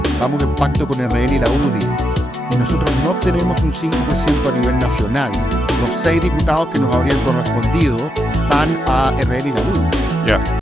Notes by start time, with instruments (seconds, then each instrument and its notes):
Already playing: analog synth pad D3 A3 C#4 F#4 A4
0.04 analog synth bass D2, synth arpeggio sound D4, snare, closed hi-hat, shaker
0.22 synth arpeggio sound F#3, closed hi-hat
0.40 analog synth bass D2, synth arpeggio sound F#4, closed hi-hat, shaker
0.57 analog synth bass D2, closed hi-hat, shaker
0.75 analog synth bass B1, synth arpeggio sound F#3, analog synth pad B3 F#4, kick, closed hi-hat, shaker
0.93 closed hi-hat
1.10 analog synth bass B1, synth arpeggio sound B3, shaker
1.28 analog synth bass F#1, synth arpeggio sound F#3, closed hi-hat, shaker
1.46 analog synth bass B1, synth arpeggio sound D4, snare, closed hi-hat, shaker
1.63 synth arpeggio sound F#3, closed hi-hat
1.81 analog synth bass B1, synth arpeggio sound F#4, closed hi-hat, shaker
1.99 analog synth bass B1, closed hi-hat, shaker
2.16 analog synth bass B1, synth arpeggio sound F#3, kick, closed hi-hat, shaker
2.34 closed hi-hat, shaker
2.51 analog synth bass B1, synth arpeggio sound B3, closed hi-hat, shaker
2.69 analog synth bass B1, synth arpeggio sound F#3, closed hi-hat, shaker
2.87 analog synth bass B1, synth arpeggio sound D4, snare, closed hi-hat, shaker
3.04 synth arpeggio sound F#3, closed hi-hat
3.22 analog synth bass B1, synth arpeggio sound F#4, closed hi-hat, shaker
3.39 analog synth bass B1, closed hi-hat, shaker
3.57 analog synth bass B1, synth arpeggio sound F#3, analog synth pad E4, kick, closed hi-hat, shaker
3.75 closed hi-hat
3.92 analog synth bass B1, synth arpeggio sound B3, snare, shaker
4.10 analog synth bass F#1, synth arpeggio sound F#3, closed hi-hat, shaker
4.28 analog synth bass B1, synth arpeggio sound D4, snare, closed hi-hat, shaker
4.45 synth arpeggio sound F#3, closed hi-hat
4.63 analog synth bass B1, synth arpeggio sound F#4, closed hi-hat, shaker
4.81 analog synth bass B1, closed hi-hat, shaker
4.98 analog synth bass B1, synth arpeggio sound F#3, kick, closed hi-hat, shaker
5.16 closed hi-hat, shaker
5.34 analog synth bass F#1, synth arpeggio sound B3, closed hi-hat, shaker
5.51 analog synth bass B1, synth arpeggio sound F#3, closed hi-hat, shaker
5.69 analog synth bass B1, synth arpeggio sound D4, snare, closed hi-hat, shaker
5.87 synth arpeggio sound F#3, closed hi-hat, shaker
6.04 analog synth bass F#1, synth arpeggio sound F#4, closed hi-hat, shaker
6.22 analog synth bass B1, closed hi-hat, shaker
6.39 analog synth bass A1, synth arpeggio sound E3, analog synth pad E3 C#4 F#4, kick, closed hi-hat, shaker
6.57 closed hi-hat
6.75 analog synth bass A1, synth arpeggio sound A3, shaker
6.92 analog synth bass E2, synth arpeggio sound E3, closed hi-hat, shaker
7.10 analog synth bass A1, synth arpeggio sound C#4, snare, closed hi-hat, shaker
7.28 synth arpeggio sound E3, closed hi-hat
7.46 analog synth bass A1, synth arpeggio sound E4, closed hi-hat, shaker
7.63 analog synth bass A1, closed hi-hat, shaker
7.81 analog synth bass A1, synth arpeggio sound E3, kick, closed hi-hat, shaker
7.98 closed hi-hat, shaker
8.16 analog synth bass A1, synth arpeggio sound A3, closed hi-hat, shaker
8.34 analog synth bass A1, synth arpeggio sound E3, closed hi-hat, shaker
8.51 analog synth bass A1, synth arpeggio sound C#4, snare, closed hi-hat, shaker
8.69 synth arpeggio sound E3, closed hi-hat
8.87 analog synth bass A1, synth arpeggio sound E4, closed hi-hat, shaker
9.04 analog synth bass A1, closed hi-hat, shaker
9.22 analog synth bass A1, synth arpeggio sound E3, kick, closed hi-hat, shaker
9.40 closed hi-hat
9.57 analog synth bass A1, synth arpeggio sound A3, snare, shaker
9.75 analog synth bass E2, synth arpeggio sound E3, closed hi-hat, shaker
9.93 analog synth bass A1, synth arpeggio sound C#4, snare, closed hi-hat, shaker
10.10 synth arpeggio sound E3, closed hi-hat
10.28 analog synth bass A1, synth arpeggio sound E4, closed hi-hat, shaker
10.45 analog synth bass A1, closed hi-hat, shaker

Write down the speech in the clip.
vamos en pacto con el RN y la UDI, y nosotros no obtenemos un 5% a nivel nacional, los seis diputados que nos habrían correspondido van a RN y la UDI. Ya.